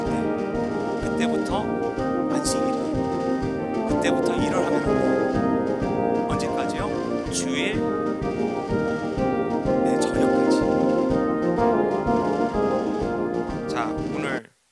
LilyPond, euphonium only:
\new Staff \with { instrumentName = "Euphonium" } { \time 6/8 \key ees \major \tempo 4. = 125 bes8 aes8 g8 bes8 aes8 bes8 | g8 bes8 g8 c'8 bes8 bes8 | c'4 d'8 c'4 ees'8 | c'2 r8 a8 |
d'8 c'8 bes8 d'8 c'8 d'8 | aes8 c'8 c'8 bes4 aes8 | bes2.~ | bes4. r4 g8 |
bes8 aes8 g8 bes8 aes8 bes8 | g8 bes8 g8 c'8 bes8 bes8 | c'4 d'8 c'4 ees'8 | c'2 r8 f8 |
bes8 aes8 g8 bes8 aes8 bes8 | aes8 c'8 aes8 bes8 aes8 f8 | ees2. | }